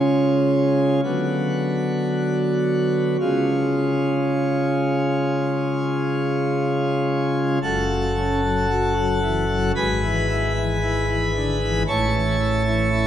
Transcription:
Already playing: C#3 G#3 C#4 F4
1.04 D3 F#3 B3 F#4
3.21 C#3 G#3 C#4 F4
7.63 F#1 F#2 A4 F#5 A5
7.89 F#3
8.17 C#4
8.43 F#3
8.70 F#4
8.96 F#3
9.22 E3
9.49 F#3
9.75 G#1 G#2 B4 G#5 B5
10.02 E3
10.29 E4
10.56 E3
10.83 E4
11.08 E3
11.35 D3
11.61 E3
11.88 A1 A2 C#5 A5 C#6
12.13 E3
12.40 E4
12.66 E3
12.92 E4

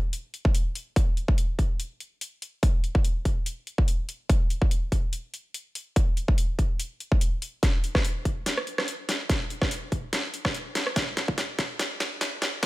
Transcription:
0.13 closed hi-hat
0.34 closed hi-hat
0.45 kick
0.55 closed hi-hat
0.75 open hi-hat
0.96 kick, closed hi-hat
1.17 closed hi-hat
1.28 kick
1.38 closed hi-hat
1.59 kick, open hi-hat
1.80 closed hi-hat
2.00 closed hi-hat
2.21 closed hi-hat
2.42 open hi-hat
2.63 kick, closed hi-hat
2.84 closed hi-hat
2.95 kick
3.05 closed hi-hat
3.25 kick, open hi-hat
3.46 closed hi-hat
3.67 closed hi-hat
3.78 kick
3.88 closed hi-hat
4.09 open hi-hat
4.29 kick, closed hi-hat
4.50 closed hi-hat
4.62 kick
4.71 closed hi-hat
4.92 kick, open hi-hat
5.13 closed hi-hat
5.34 closed hi-hat
5.54 closed hi-hat
5.75 open hi-hat
5.96 kick, closed hi-hat
6.17 closed hi-hat
6.28 kick
6.38 closed hi-hat
6.59 kick, open hi-hat
6.80 closed hi-hat
7.00 closed hi-hat
7.12 kick
7.21 closed hi-hat
7.42 open hi-hat
7.63 kick, snare, closed hi-hat
7.84 closed hi-hat
7.95 kick, cross-stick, snare
8.05 closed hi-hat
8.25 kick, open hi-hat
8.46 snare, closed hi-hat
8.57 cross-stick
8.67 closed hi-hat
8.78 cross-stick, snare
8.88 closed hi-hat
9.09 snare, open hi-hat
9.29 kick, snare, closed hi-hat
9.50 closed hi-hat
9.62 kick, cross-stick, snare
9.71 closed hi-hat
9.92 kick, open hi-hat
10.13 snare, closed hi-hat
10.34 closed hi-hat
10.45 kick, cross-stick, snare
10.54 closed hi-hat
10.75 snare, open hi-hat
10.87 cross-stick
10.96 kick, snare, closed hi-hat
11.17 snare, closed hi-hat
11.28 kick
11.38 snare, closed hi-hat
11.59 kick, snare, open hi-hat
11.79 snare, closed hi-hat
12.00 snare, closed hi-hat
12.21 snare, closed hi-hat
12.42 snare, open hi-hat

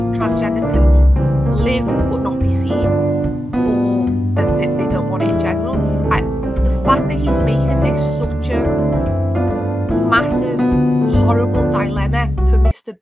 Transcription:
Already playing: A1 F3 A#3 F4
0.20 E3 A#3 E4
0.31 A#1
0.62 D3 A#3 D4
0.74 C2 E3 G3 A#3 D4
1.16 C#2 C3 E3 G3 C4
1.46 A#2 A#3
1.58 D#2 A#2 A#3
1.86 C3 E3 G3 A#3 C4 D#4
1.99 E2
2.41 F#2
2.69 F3 A3 B3 D4
2.82 G2 D3 B3 D4
2.86 F3
3.24 B2
3.53 B2 F3 B3, muted upright bass stroke
3.65 A2
4.07 G2
4.36 D3 F3 A3 B3 D4
4.48 B2
4.79 D3 A3 D4
4.90 A2
5.20 E3 G3 G#3 E4
5.32 E2
5.73 D2 G#2 G3 G#3 C4 D4
6.03 A2 C3 E3 A3
6.14 A1
6.43 C3 G3 C4
6.56 B1
6.85 D3 G3 B3 C4 D4 E4
6.98 C2 D3 G3 D4
7.27 E3 G3 C4 E4 B4
7.40 C#2
7.68 E3 E4
7.81 D2 D3 F#3 A3 D4
8.23 D#2
8.51 F#3 A3 C4 E4
8.65 E2 D3 F#3 A3 D4
8.78 D2
8.92 C2 E3 C4 E4
9.06 F#2
9.35 F3 B3 D4 F4
9.48 G2 F3 A3 B3 D4
9.89 A2 E3 F3 A3 B3 E4
10.17 D3 D4, muted upright bass stroke
10.31 B2 D3 F3 B3
10.59 B2 F3 B3
10.71 D3
11.01 A2 F3 A3
11.13 G2 F3 A3 B3 D4
11.54 D2 F3 A3 B3 D4
11.96 C#2
12.37 C2 F#4
12.65 E5

